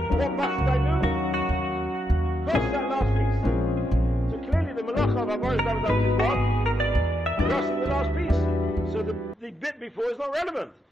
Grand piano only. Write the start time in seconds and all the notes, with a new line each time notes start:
Already playing: G3 D4 E4 B4 F#5
0.10 F#3 C#4 D#4 A#4 F5
1.01 F#3 C#4 D#4 A#4 F5
2.52 G#3 C4 C#4 F4 A#4
3.43 G#3 C4 C#4 F4 A#4
4.94 G#3 B3 D#4 F#4 A#4
5.86 G#3 B3 D#4 F#4 B4
7.37 G3 D4 E4 F#4
7.41 B4
8.28 G3 D4 E4 F#4 B4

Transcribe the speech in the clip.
What mustn't I do? Cross that last piece. So clearly the malacha of havaris dalad amas is what? crossing the last piece. So the, the bit before is not relevant.